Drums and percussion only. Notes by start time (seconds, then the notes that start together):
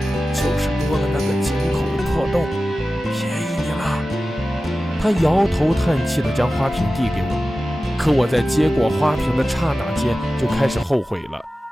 0.02 tambourine
0.27 tambourine
0.40 tambourine
0.54 tambourine
0.81 tambourine
1.19 tambourine
1.47 tambourine
1.60 tambourine
1.73 tambourine
1.86 tambourine